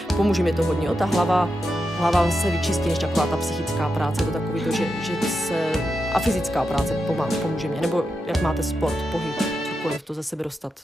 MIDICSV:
0, 0, Header, 1, 7, 480
1, 0, Start_track
1, 0, Tempo, 1020408
1, 46, Time_signature, 4, 2, 24, 8
1, 1485, Tempo, 1038062
1, 4642, End_track
2, 0, Start_track
2, 0, Title_t, "Violin"
2, 0, Program_c, 0, 40
2, 778, Note_on_c, 0, 74, 86
2, 1010, Note_on_c, 0, 76, 94
2, 1018, Note_off_c, 0, 74, 0
2, 1247, Note_off_c, 0, 76, 0
2, 1258, Note_on_c, 0, 73, 90
2, 1501, Note_on_c, 0, 71, 78
2, 1508, Note_off_c, 0, 73, 0
2, 1852, Note_off_c, 0, 71, 0
2, 2211, Note_on_c, 0, 69, 88
2, 2686, Note_on_c, 0, 76, 91
2, 2693, Note_off_c, 0, 69, 0
2, 2931, Note_on_c, 0, 73, 85
2, 2938, Note_off_c, 0, 76, 0
2, 3650, Note_off_c, 0, 73, 0
2, 4129, Note_on_c, 0, 69, 88
2, 4602, Note_on_c, 0, 76, 97
2, 4609, Note_off_c, 0, 69, 0
2, 4642, Note_off_c, 0, 76, 0
2, 4642, End_track
3, 0, Start_track
3, 0, Title_t, "Felt piano"
3, 0, Program_c, 1, 0
3, 0, Control_c, 1, 64, 127
3, 0, Note_on_c, 1, 64, 72
3, 0, Note_on_c, 1, 66, 63
3, 0, Note_on_c, 1, 69, 80
3, 0, Note_on_c, 1, 71, 80
3, 41, Note_on_c, 1, 62, 111
3, 44, Note_on_c, 1, 52, 75
3, 45, Note_off_c, 1, 64, 0
3, 45, Note_on_c, 1, 64, 97
3, 46, Note_on_c, 1, 68, 120
3, 51, Note_off_c, 1, 66, 0
3, 51, Control_c, 1, 64, 0
3, 53, Note_off_c, 1, 69, 0
3, 53, Note_off_c, 1, 71, 0
3, 131, Control_c, 1, 64, 127
3, 272, Note_off_c, 1, 62, 0
3, 274, Note_off_c, 1, 64, 0
3, 275, Note_off_c, 1, 68, 0
3, 280, Note_on_c, 1, 62, 89
3, 285, Note_on_c, 1, 64, 77
3, 287, Note_on_c, 1, 71, 92
3, 510, Note_off_c, 1, 62, 0
3, 513, Note_off_c, 1, 64, 0
3, 514, Note_off_c, 1, 71, 0
3, 517, Note_on_c, 1, 62, 107
3, 522, Note_on_c, 1, 64, 90
3, 526, Note_on_c, 1, 68, 116
3, 745, Note_off_c, 1, 52, 0
3, 748, Note_off_c, 1, 62, 0
3, 750, Note_off_c, 1, 64, 0
3, 752, Note_off_c, 1, 68, 0
3, 759, Note_on_c, 1, 62, 70
3, 762, Note_on_c, 1, 64, 62
3, 765, Note_on_c, 1, 71, 79
3, 988, Note_off_c, 1, 62, 0
3, 990, Note_off_c, 1, 64, 0
3, 992, Note_off_c, 1, 71, 0
3, 1001, Note_on_c, 1, 62, 73
3, 1004, Note_on_c, 1, 64, 66
3, 1008, Note_on_c, 1, 66, 81
3, 1230, Note_off_c, 1, 62, 0
3, 1231, Note_off_c, 1, 64, 0
3, 1233, Note_off_c, 1, 66, 0
3, 1240, Note_on_c, 1, 62, 70
3, 1244, Note_on_c, 1, 64, 61
3, 1249, Note_on_c, 1, 68, 75
3, 1469, Note_off_c, 1, 62, 0
3, 1473, Note_off_c, 1, 64, 0
3, 1476, Note_off_c, 1, 68, 0
3, 1476, Note_on_c, 1, 62, 88
3, 1481, Note_on_c, 1, 64, 83
3, 1486, Note_on_c, 1, 68, 90
3, 1708, Note_off_c, 1, 62, 0
3, 1710, Note_off_c, 1, 64, 0
3, 1712, Note_off_c, 1, 68, 0
3, 1718, Note_on_c, 1, 62, 63
3, 1723, Note_on_c, 1, 64, 64
3, 1726, Note_on_c, 1, 68, 72
3, 1948, Note_off_c, 1, 62, 0
3, 1950, Note_off_c, 1, 64, 0
3, 1952, Note_off_c, 1, 68, 0
3, 1956, Note_on_c, 1, 61, 102
3, 1960, Note_on_c, 1, 45, 70
3, 1961, Note_on_c, 1, 67, 95
3, 1963, Note_on_c, 1, 69, 121
3, 1969, Control_c, 1, 64, 0
3, 2046, Control_c, 1, 64, 127
3, 2187, Note_off_c, 1, 61, 0
3, 2190, Note_off_c, 1, 67, 0
3, 2190, Note_off_c, 1, 69, 0
3, 2195, Note_on_c, 1, 61, 64
3, 2199, Note_on_c, 1, 67, 61
3, 2203, Note_on_c, 1, 69, 73
3, 2427, Note_off_c, 1, 61, 0
3, 2429, Note_off_c, 1, 67, 0
3, 2431, Note_off_c, 1, 69, 0
3, 2435, Note_on_c, 1, 61, 82
3, 2438, Note_on_c, 1, 67, 74
3, 2442, Note_on_c, 1, 69, 93
3, 2662, Note_off_c, 1, 45, 0
3, 2667, Note_off_c, 1, 61, 0
3, 2668, Note_off_c, 1, 67, 0
3, 2670, Note_off_c, 1, 69, 0
3, 2676, Note_on_c, 1, 61, 65
3, 2681, Note_on_c, 1, 67, 62
3, 2683, Note_on_c, 1, 71, 70
3, 2907, Note_off_c, 1, 61, 0
3, 2909, Note_off_c, 1, 67, 0
3, 2910, Note_off_c, 1, 71, 0
3, 2917, Note_on_c, 1, 61, 69
3, 2920, Note_on_c, 1, 67, 64
3, 2923, Note_on_c, 1, 71, 74
3, 3146, Note_off_c, 1, 61, 0
3, 3148, Note_off_c, 1, 67, 0
3, 3150, Note_off_c, 1, 71, 0
3, 3153, Note_on_c, 1, 61, 62
3, 3155, Note_on_c, 1, 67, 59
3, 3160, Note_on_c, 1, 69, 69
3, 3386, Note_off_c, 1, 61, 0
3, 3388, Note_off_c, 1, 67, 0
3, 3391, Note_off_c, 1, 69, 0
3, 3393, Note_on_c, 1, 61, 77
3, 3396, Note_on_c, 1, 67, 74
3, 3401, Note_on_c, 1, 69, 85
3, 3628, Note_off_c, 1, 61, 0
3, 3630, Note_off_c, 1, 67, 0
3, 3632, Note_off_c, 1, 69, 0
3, 3637, Note_on_c, 1, 61, 70
3, 3639, Note_on_c, 1, 67, 68
3, 3643, Note_on_c, 1, 71, 86
3, 3870, Note_off_c, 1, 61, 0
3, 3871, Note_off_c, 1, 67, 0
3, 3873, Note_off_c, 1, 71, 0
3, 3876, Note_on_c, 1, 62, 101
3, 3879, Note_on_c, 1, 66, 94
3, 3880, Note_on_c, 1, 50, 72
3, 3882, Note_on_c, 1, 73, 112
3, 3893, Control_c, 1, 64, 0
3, 3972, Control_c, 1, 64, 127
3, 4108, Note_off_c, 1, 62, 0
3, 4111, Note_off_c, 1, 66, 0
3, 4112, Note_off_c, 1, 73, 0
3, 4115, Note_on_c, 1, 62, 64
3, 4118, Note_on_c, 1, 66, 64
3, 4121, Note_on_c, 1, 73, 78
3, 4349, Note_off_c, 1, 62, 0
3, 4350, Note_off_c, 1, 66, 0
3, 4352, Note_off_c, 1, 73, 0
3, 4357, Note_on_c, 1, 62, 85
3, 4359, Note_on_c, 1, 66, 77
3, 4362, Note_on_c, 1, 73, 97
3, 4584, Note_off_c, 1, 50, 0
3, 4589, Note_off_c, 1, 62, 0
3, 4590, Note_off_c, 1, 66, 0
3, 4592, Note_off_c, 1, 73, 0
3, 4598, Note_on_c, 1, 62, 69
3, 4603, Note_on_c, 1, 66, 60
3, 4604, Note_on_c, 1, 73, 74
3, 4642, Note_off_c, 1, 62, 0
3, 4642, Note_off_c, 1, 66, 0
3, 4642, Note_off_c, 1, 73, 0
3, 4642, End_track
4, 0, Start_track
4, 0, Title_t, "String section"
4, 0, Program_c, 2, 48
4, 0, Note_on_c, 2, 66, 76
4, 48, Note_on_c, 2, 52, 78
4, 48, Note_on_c, 2, 62, 70
4, 49, Note_on_c, 2, 59, 70
4, 52, Note_on_c, 2, 68, 87
4, 1941, Note_off_c, 2, 66, 0
4, 1945, Note_off_c, 2, 52, 0
4, 1946, Note_off_c, 2, 59, 0
4, 1946, Note_off_c, 2, 62, 0
4, 1947, Note_off_c, 2, 68, 0
4, 1967, Note_on_c, 2, 57, 76
4, 1968, Note_on_c, 2, 67, 82
4, 3870, Note_off_c, 2, 67, 0
4, 3882, Note_on_c, 2, 50, 69
4, 3882, Note_on_c, 2, 66, 79
4, 3884, Note_on_c, 2, 64, 64
4, 4642, Note_off_c, 2, 50, 0
4, 4642, Note_off_c, 2, 57, 0
4, 4642, Note_off_c, 2, 64, 0
4, 4642, Note_off_c, 2, 66, 0
4, 4642, End_track
5, 0, Start_track
5, 0, Title_t, "Steel-string acoustic guitar"
5, 0, Program_c, 3, 25
5, 0, Note_on_c, 3, 57, 61
5, 0, Note_on_c, 3, 61, 61
5, 0, Note_on_c, 3, 66, 67
5, 45, Note_on_c, 3, 40, 80
5, 93, Note_off_c, 3, 66, 0
5, 94, Note_off_c, 3, 61, 0
5, 95, Note_off_c, 3, 57, 0
5, 284, Note_on_c, 3, 56, 56
5, 763, Note_on_c, 3, 64, 64
5, 1001, Note_on_c, 3, 62, 59
5, 1238, Note_off_c, 3, 56, 0
5, 1244, Note_on_c, 3, 56, 57
5, 1483, Note_off_c, 3, 64, 0
5, 1485, Note_on_c, 3, 64, 63
5, 1718, Note_off_c, 3, 62, 0
5, 1724, Note_on_c, 3, 62, 57
5, 1960, Note_on_c, 3, 45, 81
5, 1963, Note_off_c, 3, 40, 0
5, 2011, Note_off_c, 3, 56, 0
5, 2011, Note_off_c, 3, 62, 0
5, 2202, Note_on_c, 3, 55, 55
5, 2443, Note_on_c, 3, 61, 56
5, 2681, Note_off_c, 3, 64, 0
5, 2683, Note_on_c, 3, 64, 60
5, 2921, Note_off_c, 3, 61, 0
5, 2923, Note_on_c, 3, 61, 54
5, 3156, Note_off_c, 3, 55, 0
5, 3162, Note_on_c, 3, 55, 55
5, 3401, Note_off_c, 3, 64, 0
5, 3406, Note_on_c, 3, 64, 58
5, 3645, Note_off_c, 3, 61, 0
5, 3646, Note_on_c, 3, 61, 55
5, 3885, Note_off_c, 3, 45, 0
5, 3885, Note_on_c, 3, 50, 73
5, 3934, Note_off_c, 3, 55, 0
5, 3935, Note_off_c, 3, 64, 0
5, 4124, Note_on_c, 3, 57, 56
5, 4363, Note_off_c, 3, 61, 0
5, 4365, Note_on_c, 3, 61, 55
5, 4602, Note_on_c, 3, 66, 60
5, 4642, Note_off_c, 3, 50, 0
5, 4642, Note_off_c, 3, 57, 0
5, 4642, Note_off_c, 3, 61, 0
5, 4642, Note_off_c, 3, 66, 0
5, 4642, End_track
6, 0, Start_track
6, 0, Title_t, "Fingered electric bass"
6, 0, Program_c, 4, 33
6, 49, Note_on_c, 4, 28, 109
6, 390, Note_off_c, 4, 28, 0
6, 403, Note_on_c, 4, 32, 84
6, 982, Note_off_c, 4, 32, 0
6, 1004, Note_on_c, 4, 28, 96
6, 1706, Note_off_c, 4, 28, 0
6, 1725, Note_on_c, 4, 32, 79
6, 1947, Note_off_c, 4, 32, 0
6, 1962, Note_on_c, 4, 33, 100
6, 2543, Note_off_c, 4, 33, 0
6, 2679, Note_on_c, 4, 35, 86
6, 3142, Note_off_c, 4, 35, 0
6, 3162, Note_on_c, 4, 33, 80
6, 3627, Note_off_c, 4, 33, 0
6, 3887, Note_on_c, 4, 38, 94
6, 4241, Note_off_c, 4, 38, 0
6, 4241, Note_on_c, 4, 33, 72
6, 4642, Note_off_c, 4, 33, 0
6, 4642, End_track
7, 0, Start_track
7, 0, Title_t, "Drums"
7, 47, Note_on_c, 9, 36, 109
7, 47, Note_on_c, 9, 42, 88
7, 94, Note_off_c, 9, 36, 0
7, 94, Note_off_c, 9, 42, 0
7, 291, Note_on_c, 9, 42, 61
7, 338, Note_off_c, 9, 42, 0
7, 527, Note_on_c, 9, 42, 91
7, 531, Note_on_c, 9, 38, 106
7, 574, Note_off_c, 9, 42, 0
7, 578, Note_off_c, 9, 38, 0
7, 765, Note_on_c, 9, 42, 72
7, 812, Note_off_c, 9, 42, 0
7, 1003, Note_on_c, 9, 36, 85
7, 1004, Note_on_c, 9, 42, 86
7, 1050, Note_off_c, 9, 36, 0
7, 1051, Note_off_c, 9, 42, 0
7, 1243, Note_on_c, 9, 42, 65
7, 1290, Note_off_c, 9, 42, 0
7, 1361, Note_on_c, 9, 42, 50
7, 1408, Note_off_c, 9, 42, 0
7, 1482, Note_on_c, 9, 42, 92
7, 1489, Note_on_c, 9, 38, 94
7, 1529, Note_off_c, 9, 42, 0
7, 1535, Note_off_c, 9, 38, 0
7, 1600, Note_on_c, 9, 42, 45
7, 1647, Note_off_c, 9, 42, 0
7, 1724, Note_on_c, 9, 42, 69
7, 1770, Note_off_c, 9, 42, 0
7, 1962, Note_on_c, 9, 42, 89
7, 1963, Note_on_c, 9, 36, 107
7, 2009, Note_off_c, 9, 42, 0
7, 2010, Note_off_c, 9, 36, 0
7, 2202, Note_on_c, 9, 42, 64
7, 2249, Note_off_c, 9, 42, 0
7, 2438, Note_on_c, 9, 42, 81
7, 2442, Note_on_c, 9, 38, 103
7, 2484, Note_off_c, 9, 42, 0
7, 2488, Note_off_c, 9, 38, 0
7, 2680, Note_on_c, 9, 36, 77
7, 2680, Note_on_c, 9, 42, 66
7, 2727, Note_off_c, 9, 36, 0
7, 2727, Note_off_c, 9, 42, 0
7, 2920, Note_on_c, 9, 36, 83
7, 2923, Note_on_c, 9, 42, 84
7, 2966, Note_off_c, 9, 36, 0
7, 2969, Note_off_c, 9, 42, 0
7, 3161, Note_on_c, 9, 36, 85
7, 3162, Note_on_c, 9, 42, 63
7, 3207, Note_off_c, 9, 36, 0
7, 3208, Note_off_c, 9, 42, 0
7, 3403, Note_on_c, 9, 42, 95
7, 3409, Note_on_c, 9, 38, 90
7, 3449, Note_off_c, 9, 42, 0
7, 3455, Note_off_c, 9, 38, 0
7, 3647, Note_on_c, 9, 42, 72
7, 3694, Note_off_c, 9, 42, 0
7, 3886, Note_on_c, 9, 36, 102
7, 3888, Note_on_c, 9, 42, 87
7, 3932, Note_off_c, 9, 36, 0
7, 3934, Note_off_c, 9, 42, 0
7, 4132, Note_on_c, 9, 42, 58
7, 4178, Note_off_c, 9, 42, 0
7, 4369, Note_on_c, 9, 42, 89
7, 4373, Note_on_c, 9, 38, 101
7, 4415, Note_off_c, 9, 42, 0
7, 4419, Note_off_c, 9, 38, 0
7, 4609, Note_on_c, 9, 42, 71
7, 4642, Note_off_c, 9, 42, 0
7, 4642, End_track
0, 0, End_of_file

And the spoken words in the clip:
Pomůže mi to hodně, jo, ta hlava hlava se vyčistí, než taková ta psychická práce. Je to takový to, že, že se... A fyzická práce pomá, pomůže mě. Nebo jak máte sport, pohyb, cokoliv, to ze sebe dostat.